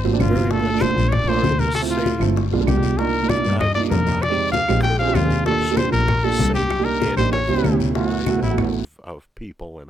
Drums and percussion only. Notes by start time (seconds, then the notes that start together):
0.04 high bongo, high conga
0.20 high bongo, low bongo, high conga, short guiro, claves
0.35 high bongo, high conga, short guiro
0.51 high bongo, high conga, long guiro
0.66 high bongo, high conga
0.81 high bongo, high conga, short guiro, claves
0.97 high conga, short guiro
1.12 high bongo, high conga, low conga, long guiro, claves
1.28 high bongo, high conga
1.43 high bongo, low bongo, high conga, short guiro
1.59 high bongo, high conga, short guiro
1.74 high bongo, high conga, long guiro, claves
1.90 high bongo, high conga
2.06 high bongo, high conga, short guiro
2.21 high conga, short guiro, claves
2.36 high bongo, high conga, long guiro
2.52 high bongo, high conga
2.67 high bongo, low bongo, high conga, short guiro, claves
2.83 high bongo, high conga, short guiro
2.99 high bongo, high conga, long guiro
3.14 high bongo, high conga
3.29 high bongo, high conga, short guiro, claves
3.45 high conga, short guiro
3.60 high bongo, high conga, low conga, long guiro, claves
3.76 high bongo, high conga
3.91 high bongo, low bongo, high conga, short guiro
4.07 high bongo, high conga, short guiro
4.22 high bongo, high conga, long guiro, claves
4.38 high bongo, high conga
4.53 high bongo, high conga, short guiro
4.68 high conga, short guiro, claves
4.84 high bongo, high conga, long guiro
5.00 high bongo, high conga
5.15 high bongo, low bongo, high conga, short guiro, claves
5.30 high bongo, high conga, short guiro
5.46 high bongo, high conga, long guiro
5.61 high bongo, high conga
5.77 high bongo, high conga, short guiro, claves
5.93 high conga, short guiro
6.08 high bongo, high conga, low conga, long guiro, claves
6.23 high bongo, high conga
6.39 high bongo, low bongo, high conga, short guiro
6.55 high bongo, high conga, short guiro
6.70 high bongo, high conga, long guiro, claves
6.86 high bongo, high conga
7.02 high bongo, high conga, short guiro
7.17 high conga, short guiro, claves
7.33 high bongo, high conga, long guiro
7.49 high bongo, high conga
7.64 high bongo, low bongo, high conga, short guiro, claves
7.80 high bongo, high conga, short guiro
7.95 high bongo, high conga, long guiro
8.11 high bongo, high conga
8.26 high bongo, high conga, short guiro, claves
8.42 high conga, short guiro
8.58 high bongo, high conga, low conga, long guiro, claves
8.73 high bongo, high conga